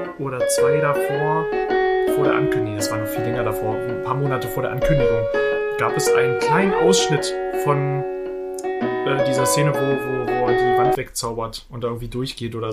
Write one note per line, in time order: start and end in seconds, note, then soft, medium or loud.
0.04 0.55 F#2 medium
0.40 1.14 C#5 medium
0.58 1.11 F#2 medium
0.58 0.95 A#4 medium
0.95 1.15 G4 medium
1.14 1.65 F#2 medium
1.14 2.05 G#4 medium
1.52 1.62 F#4 medium
1.69 2.20 F#2 medium
1.69 2.61 F#4 medium
2.07 2.23 D#4 medium
2.23 2.75 F#2 medium
2.23 3.34 D#4 medium
2.79 3.30 F#2 medium
2.79 3.71 C#4 soft
3.16 4.25 F#4 soft
3.33 3.85 F#2 medium
3.71 4.99 C#4 soft
3.89 4.40 F#2 medium
4.25 4.81 F#4 soft
4.43 4.95 F#2 medium
4.82 5.54 C#5 medium
4.98 5.49 F#2 medium
4.98 5.16 A#4 medium
5.34 6.06 G#4 medium
5.52 6.04 F#2 medium
5.89 6.41 F#4 medium
6.06 6.59 F#2 medium
6.06 6.59 A#4 medium
6.42 6.97 F#4 medium
6.60 7.14 F#2 medium
6.60 7.17 A#4 medium
6.98 7.53 F#4 soft
7.17 7.68 F#2 medium
7.17 8.82 C#4 soft
7.53 8.63 F#4 soft
7.71 8.23 F#2 medium
8.26 8.78 F#2 medium
8.64 8.82 F#4 soft
8.81 9.33 B2 medium
8.81 10.95 B3 soft
8.81 10.83 D#4 medium
8.81 9.18 F#4 soft
9.19 9.92 C#5 medium
9.36 9.87 B2 medium
9.36 9.74 B4 medium
9.74 10.83 G#4 loud
9.91 10.42 B2 medium
10.28 10.39 F#4 medium
10.46 10.95 B2 medium
10.46 10.95 F#4 medium
10.85 10.95 D#4 medium